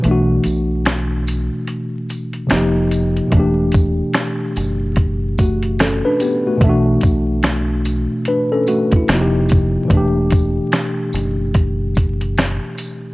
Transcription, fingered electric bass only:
X:1
M:4/4
L:1/16
Q:"Swing 16ths" 1/4=73
K:Edor
V:1 name="Fingered electric bass" clef=bass
B,,,2 B,,,4- B,,, z4 z =F,,,4 | E,,,4 z2 F,,,6- F,,, z3 | B,,,2 B,,,4- B,,, z4 z =F,,,4 | E,,,4 z2 F,,,6- F,,, z3 |]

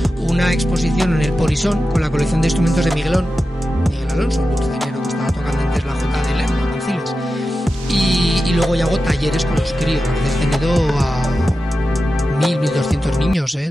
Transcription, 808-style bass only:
X:1
M:4/4
L:1/16
Q:1/4=126
K:Flyd
V:1 name="808-style bass" clef=bass
F,,,12 F,,,4 | F,,,8- F,,,2 F,,,2 F,,,3 F,, | A,,,6- A,,, z4 z A,,,4 | A,,,8 z8 |
F,,,12 F,,,4 | F,,,8- F,,,2 F,,,2 F,,,3 F,, | A,,,6- A,,, z4 z A,,,4 |]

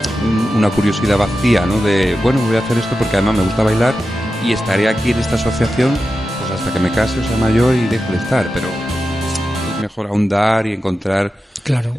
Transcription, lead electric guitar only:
X:1
M:6/8
L:1/8
Q:3/8=61
K:Am
V:1 name="Lead electric guitar"
d2 d d2 B | c2 e3 d | c2 e e2 f | e2 e e2 a |
g2 c c2 e |]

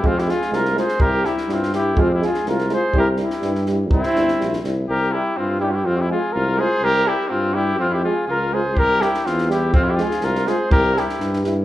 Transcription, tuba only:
X:1
M:2/4
L:1/8
Q:"Swing 16ths" 1/4=124
K:none
V:1 name="Tuba" clef=bass
F,,2 C,,2 | C,,2 G,,2 | F,,2 C,,2 | C,,2 G,,2 |
C,, G,,, _B,,, C,, | C,,2 G,,2 | F,,2 C,,2 | C,,2 G,,2 |
F,,2 _D,,2 | C,,2 E,,2 | F,,2 C,,2 | C,,2 G,,2 |]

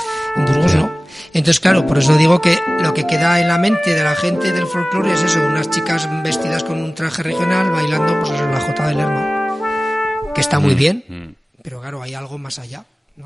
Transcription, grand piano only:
X:1
M:4/4
L:1/8
Q:"Swing 16ths" 1/4=91
K:Ddor
V:1 name="Grand piano"
z [D,G,CF] z3 [C,G,_B,_DE] z2 | [G,CFA] z4 [G,CFA] z [E,A,DGc]- | [E,A,DGc]2 z [B,EA_B^c] z2 [=B,EAc] z | [A,DGc]3 [A,DGc]3 z2 |]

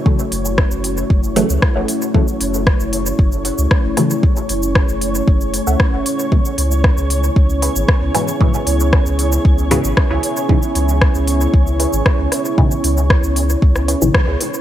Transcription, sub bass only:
X:1
M:4/4
L:1/16
Q:1/4=115
K:F#m
V:1 name="Sub bass" clef=bass
z2 F,,,2 z F,,,2 z F,,,2 z C,, z F,,, z2 | z2 F,,,2 z F,,,2 z F,,,2 z C,, z F,,, z2 | z2 F,,,2 z F,,,2 z F,,,2 z C,, z F,,, z2 | z2 C,,2 z C,,2 z C,,2 z G,,, z C,, z2 |
z2 C,,2 z C,,2 z C,,2 z G,,, z C,, z2 | z2 C,,2 z C,,2 z C,,2 z G,,, z C,, z2 | z2 C,,2 z C,,2 z C,,2 z G,,, z C,, z2 |]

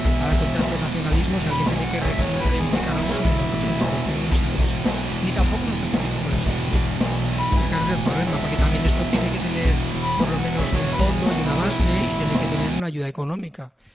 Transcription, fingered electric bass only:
X:1
M:4/4
L:1/8
Q:1/4=112
K:E
V:1 name="Fingered electric bass" clef=bass
E,,, E,,, B,,, E,,, E,,, E,,, B,,, E,,, | E,,, E,,, B,,,2 E,,, A,,, E,,, C,, | E,,, E,,, B,,, E,,, E,,, E,,, B,,, E,,, | E,,, E,,, B,,,2 E,,, A,,, E,,, C,, |
E,,, E,,, B,,, E,,, E,,, E,,, B,,, E,,, | E,,, E,,, B,,,2 E,,, A,,, E,,, C,, |]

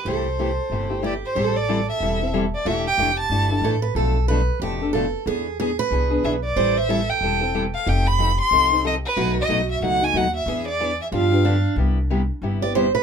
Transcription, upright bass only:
X:1
M:4/4
L:1/8
Q:"Swing" 1/4=184
K:C
V:1 name="Upright bass" clef=bass
C,,4 G,,,4 | [K:Am] A,,,4 E,,,4 | E,,,2 F,,,2 G,,,2 A,,,2 | B,,,4 F,,,4 |
E,,4 C,,2 B,,,2 | A,,,4 E,,,4 | F,,,4 C,,4 | B,,,2 B,,,2 ^C,,2 ^D,,2 |
E,,4 G,,4 | [K:C] C,,4 G,,,4 |]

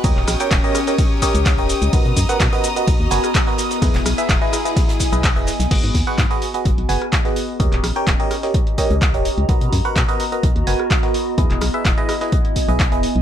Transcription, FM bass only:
X:1
M:4/4
L:1/16
Q:1/4=127
K:G#m
V:1 name="FM bass" clef=bass
D,, D,,, A,,, z D,,, z6 C,,2 D,,, z C,, | B,,, B,, F,, z B,, z3 B,,, D,, F,,, z4 z | E,, E,,, B,,, z E,,, z6 B,,,2 E,,, z B,,, | G,,, G,, D,, z G,, z3 G,,, B,,, F,,, z4 z |
D,, D,,, A,,, z D,,, z6 C,,2 D,,, z C,, | B,,, B,, F,, z B,, z3 B,,, D,, F,,, z4 z | E,, E,,, B,,, z E,,, z6 B,,,2 E,,, z B,,, |]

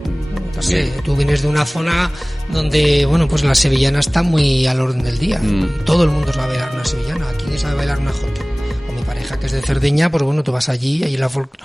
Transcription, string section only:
X:1
M:4/4
L:1/8
Q:"Swing 16ths" 1/4=97
K:Ebm
V:1 name="String section"
[E,EGB]8 | [A,B,D]6 z2 | [E,EGB]8 | [A,B,D]8 |]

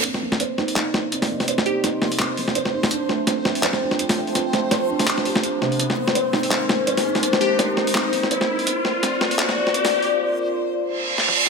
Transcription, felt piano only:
X:1
M:4/4
L:1/8
Q:"Swing 16ths" 1/4=167
K:Cm
V:1 name="Felt piano"
C B, c E E B, C B, | c E E B, C B, c E | D =A, C A, c D D A, | C =A, c D z G D C, |
C B, c E C B, c E | C B, c E C B, c E | C B, C B, C B, C B, | z8 |]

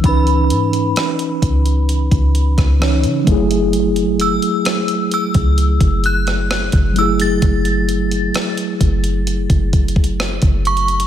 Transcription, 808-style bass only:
X:1
M:4/4
L:1/16
Q:1/4=65
K:F#dor
V:1 name="808-style bass" clef=bass
C,,2 G,,2 z2 C,,3 C,,2 C,,2 C, F,,,2- | F,,,3 z4 C,,2 F,,,4 F,,,3 | F,,,4 z2 F,,,3 F,,,4 F,,,3 |]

